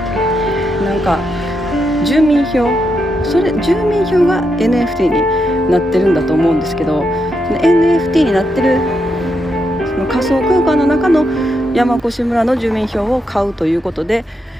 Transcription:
0.00 2.29 A#2 medium
0.00 0.15 F4 medium
0.15 1.09 F3 medium
0.15 1.08 A4 medium
0.47 1.72 G4 medium
1.09 1.42 F3 medium
1.09 2.34 F4 medium
1.42 2.64 F3 medium
1.72 2.30 D4 soft
2.34 4.77 A#2 medium
2.34 2.65 F4 medium
2.65 3.57 F3 medium
2.65 3.58 A4 loud
2.97 4.20 G4 medium
3.26 4.19 D4 soft
3.57 3.89 F3 medium
3.57 4.51 F4 medium
3.89 5.14 F3 medium
4.20 4.78 D4 soft
4.52 4.80 F4 soft
4.80 7.30 F2 medium
4.80 5.11 F4 medium
5.12 6.38 F3 medium
5.12 6.36 A4 loud
5.47 5.76 C4 soft
5.76 6.06 C4 soft
6.06 6.38 C3 medium
6.06 6.99 G4 medium
6.39 7.61 F3 medium
6.39 7.00 F4 medium
7.01 7.27 A4 soft
7.31 9.82 F2 medium
7.31 7.63 F4 medium
7.62 8.85 F3 medium
7.62 8.56 A4 loud
7.94 8.26 C4 soft
8.26 9.19 G4 medium
8.55 8.87 C3 medium
8.55 9.50 A4 medium
8.86 9.81 F3 medium
9.19 9.79 C4 soft
9.52 9.78 A4 soft
9.80 11.05 C3 medium
9.80 10.12 C4 soft
9.80 12.00 D#4 soft
9.80 10.74 G4 medium
10.09 11.36 C4 medium
10.09 10.18 A#4 medium
10.18 10.24 C5 medium
10.24 10.40 A#4 medium
10.41 11.67 A4 medium
10.75 11.03 G4 soft
11.04 12.00 C3 medium
11.04 12.00 G4 medium
11.36 12.00 C4 medium

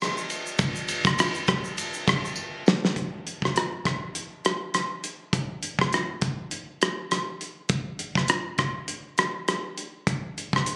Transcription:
0.00 cross-stick medium
0.00 ride medium
0.00 tambourine medium
0.00 shaker medium
0.18 shaker medium
0.30 ride soft
0.30 tambourine soft
0.30 shaker soft
0.46 shaker medium
0.59 kick loud
0.59 ride medium
0.59 tambourine soft
0.59 shaker medium
0.76 shaker medium
0.88 ride medium
0.88 tambourine soft
0.88 shaker medium
1.05 kick medium
1.05 cross-stick medium
1.05 shaker medium
1.19 cross-stick loud
1.19 ride medium
1.19 tambourine medium
1.19 shaker medium
1.35 shaker soft
1.48 kick medium
1.48 cross-stick medium
1.48 ride soft
1.48 shaker medium
1.64 shaker medium
1.77 ride medium
1.77 tambourine medium
1.77 shaker medium
1.94 shaker medium
2.07 kick medium
2.07 cross-stick medium
2.07 ride soft
2.07 tambourine soft
2.07 shaker medium
2.25 shaker soft
2.36 tambourine medium
2.66 snare medium
2.66 tambourine soft
2.85 snare medium
2.96 kick medium
2.96 closed hi-hat medium
3.27 closed hi-hat soft
3.42 kick medium
3.42 cross-stick medium
3.56 cross-stick medium
3.56 closed hi-hat medium
3.85 kick medium
3.85 cross-stick medium
3.85 closed hi-hat soft
4.15 closed hi-hat medium
4.45 cross-stick medium
4.45 closed hi-hat soft
4.74 cross-stick medium
4.74 closed hi-hat medium
5.04 closed hi-hat soft
5.33 kick medium
5.33 closed hi-hat medium
5.63 closed hi-hat soft
5.79 kick medium
5.79 cross-stick medium
5.93 cross-stick medium
5.93 closed hi-hat medium
6.21 kick medium
6.21 closed hi-hat soft
6.51 closed hi-hat medium
6.82 cross-stick medium
6.82 closed hi-hat soft
7.11 cross-stick medium
7.11 closed hi-hat soft
7.41 closed hi-hat soft
7.69 kick medium
7.69 closed hi-hat medium
7.99 closed hi-hat soft
8.15 kick medium
8.15 cross-stick medium
8.28 cross-stick medium
8.28 closed hi-hat medium
8.58 kick medium
8.58 cross-stick medium
8.58 closed hi-hat soft
8.88 closed hi-hat medium
9.18 cross-stick medium
9.18 closed hi-hat soft
9.48 cross-stick medium
9.48 closed hi-hat medium
9.78 closed hi-hat soft
10.07 kick medium
10.07 closed hi-hat medium
10.38 closed hi-hat soft
10.53 kick medium
10.53 cross-stick medium
10.66 closed hi-hat medium

